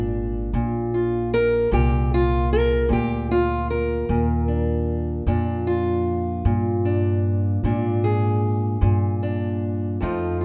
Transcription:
Already playing: G#1 A#2 G#3 D4
0.53 A#1 A#2
0.94 F4
1.34 A#4
1.71 C2 A#2 G4
2.14 F4
2.53 A#4
2.89 D2 A#2 G4
3.31 F4
3.70 A#4
4.09 D#2 A#2
4.48 D4
5.27 F2 A#2 D4
5.67 F4
6.45 G2 A#2
6.85 D4
7.64 G#2 A#2 D4
8.04 G#4
8.81 G2 A#2
9.23 D4
10.01 F2 F3 A3 D#4 F4
10.41 F4

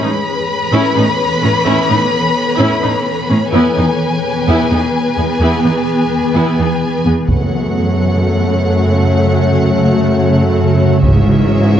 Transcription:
Already playing: E3 B3 A4 B4 C#5 B5
0.02 A2 C#4 D#4
0.72 A2 C#4 E4
0.96 A2 C#4 D#4
1.43 A2 C#4
1.66 A2 C#4 E4
1.89 A2 C#4 D#4
2.59 A2 C#4 E4
2.82 A2 C#4 D#4
3.30 A2 C#4
3.53 E2 E3 B3 E4 G#4 B4 G#5
3.76 E2 B3 D#4
4.48 E2 B3 E4
4.71 E2 B3 D#4
5.18 E2 B3
5.41 E2 B3 E4
5.64 E2 B3 D#4
6.35 E2 B3 E4
6.59 E2 B3 D#4
7.05 E2 B3
7.28 F#1 F#2 C#3 A3 C#4 F#4 A4 C#5 F#5, taiko
11.02 G#1 G#2 E3 G#3 C#4 G#4 C#5 E5, taiko

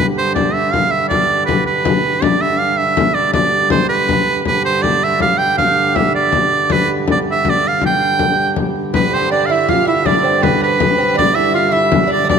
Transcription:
0.00 G2 D3
0.17 C5, frame drum
0.35 D5, frame drum
0.54 E5, frame drum
0.73 F5, frame drum
0.91 E5
1.09 D5, frame drum
1.30 frame drum
1.46 B4, frame drum
1.66 B4, frame drum
1.85 frame drum
2.22 D5, frame drum
2.40 E5, frame drum
2.59 F5
2.77 E5, frame drum
2.97 frame drum
3.14 D5
3.33 D5, frame drum
3.52 frame drum
3.70 C5, frame drum
3.89 B4, frame drum
4.09 frame drum
4.28 frame drum
4.43 G2 D3 B4, frame drum
4.65 C5, frame drum
4.82 D5, frame drum
5.02 E5, frame drum
5.20 F5, frame drum
5.38 G5
5.58 F5, frame drum
5.78 frame drum
5.95 E5, frame drum
6.14 D5, frame drum
6.32 frame drum
6.70 B4, frame drum
6.88 frame drum
7.08 D5, frame drum
7.26 frame drum
7.31 E5
7.45 frame drum
7.49 D5
7.68 F5
7.81 frame drum
7.86 G5
8.00 frame drum
8.19 frame drum
8.56 frame drum
8.76 frame drum
8.93 G2 D3 B3 B4, frame drum
9.11 C4 C5, frame drum
9.29 D4 D5
9.46 E4 F5
9.50 E5, frame drum
9.68 F4 F5, frame drum
9.85 E4 E5
10.06 D4 D5, frame drum
10.22 C4 C5, frame drum
10.41 B3 B4, frame drum
10.59 B3 B4, frame drum
10.66 C5
10.73 B4
10.80 frame drum
10.98 C4
11.14 D4 D5
11.19 frame drum
11.32 E4 E5
11.38 frame drum
11.54 F4 F5
11.70 E4 E5
11.74 frame drum
11.92 frame drum
12.03 E4
12.07 D4 D5
12.12 D5
12.25 D4 D5
12.29 D5, frame drum

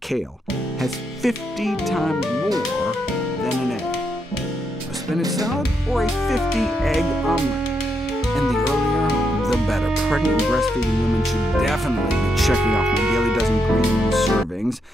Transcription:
0.48 C2 C3 E3, kick, ride
0.52 A3 G4
0.78 snare
0.93 hi-hat pedal, ride
1.36 E4, ride
1.65 G4
1.74 G2 D3
1.79 F3 A#3 F4, kick, ride
1.85 A4
2.08 A#4
2.22 D5, ride
2.50 B4, snare
2.65 C5, hi-hat pedal, ride
2.93 B4, ride
3.08 C2 C3 F3 D4 A#4, kick, ride
3.37 A4
3.51 G4, hi-hat pedal, ride
3.79 F4, ride
3.94 ride
4.31 C2 C3
4.37 F3 D4, kick, ride
4.42 A#4
4.80 hi-hat pedal
4.94 snare
5.08 high tom
5.21 D3 G3 F4 C5, snare
5.37 snare
5.51 floor tom
5.65 F1 D4, kick, ride
5.95 F4
6.08 G4, hi-hat pedal, ride
6.37 F4, ride
6.52 E4, ride
6.65 G1
6.79 F1
6.92 E1 C#4, kick, ride
7.23 G#4
7.38 hi-hat pedal, ride
7.66 ride
7.80 ride
8.08 A4, muted upright bass stroke, ride
8.22 A1 B3 B4, kick, ride
8.53 A4
8.67 G#4, hi-hat pedal, ride
9.09 E3 G#3 B3 C#4, ride
9.39 B4
9.52 F#1 D#4, kick, ride
9.96 hi-hat pedal, ride
10.24 E3 G#3 A#3 D#4 A#4, ride
10.39 C5, hi-hat pedal, ride
10.68 A#4, ride
10.82 F1 F4 A4, kick, ride
11.25 hi-hat pedal, ride
11.53 G3 A3 C4 E4 C5, kick
11.68 ride
11.96 G#3 A#3 C#4 E4
12.10 F#1 F#4, kick, ride
12.39 G#4, kick, ride
12.54 hi-hat pedal
12.96 A#4, ride
13.39 F1 A3 A4, kick, ride
13.69 G3 A3 C4 E4
13.84 hi-hat pedal, ride
14.11 C5, ride
14.26 G3 A3 C4 F4 G4, snare, ride

